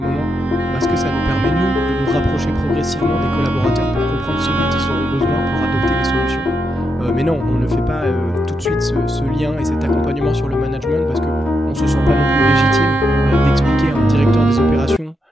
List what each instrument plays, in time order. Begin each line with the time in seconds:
Already playing: double bass F1, viola C4, felt piano F4
0.20 felt piano D#4
0.51 felt piano F4
0.82 double bass F1, felt piano F4
1.13 felt piano D#4
1.44 double bass C2, felt piano F4
1.76 felt piano G#4
2.07 double bass F1, felt piano F4
2.38 felt piano D#4
2.69 felt piano F4
2.99 double bass F1, viola C#4, felt piano F4
3.33 felt piano D#4
3.63 double bass A#1, viola D#4, felt piano F4
3.95 viola C#4, felt piano G4
4.26 double bass F1, felt piano D#4
4.58 felt piano C#4
4.90 felt piano D#4
5.20 double bass F1, viola C4, felt piano F4
5.52 felt piano D#4
5.83 double bass C2, felt piano F4
6.14 felt piano G4
6.45 double bass F1, felt piano F4
6.77 felt piano D#4
7.08 felt piano F4
7.39 double bass A#1, felt piano D#4
7.71 felt piano F4
8.02 double bass F2, felt piano G4
8.34 felt piano G4
8.65 double bass A#1, felt piano G#4
8.96 felt piano F4
9.27 felt piano D#4
9.58 double bass D#2, felt piano D#4
9.89 felt piano F4
10.20 double bass A#1, felt piano G4
10.53 felt piano G4
10.83 double bass D#2, felt piano A#4
11.14 felt piano F4
11.46 felt piano D#4
11.76 double bass C#2, viola C4, felt piano D#4
12.07 felt piano F4
12.38 double bass G#1, felt piano G4
12.71 felt piano G4
13.01 double bass C#2, felt piano G#4
13.32 viola C#4, felt piano F4
13.63 viola C4, felt piano D#4
13.94 double bass G#1, viola A#3, felt piano D#4
14.26 felt piano F4
14.56 double bass D#2, felt piano G4
14.89 viola G#3, felt piano G4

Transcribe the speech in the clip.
moment parce que ça nous permet, nous, de nous rapprocher progressivement des collaborateurs pour comprendre ce dont ils auront besoin pour adopter les solutions. Euh, mais non, on ne fait pas euh, tout de suite ce, lien et cet accompagnement sur le management parce que on se sent pas non plus légitime euh, d'expliquer à un directeur des opérations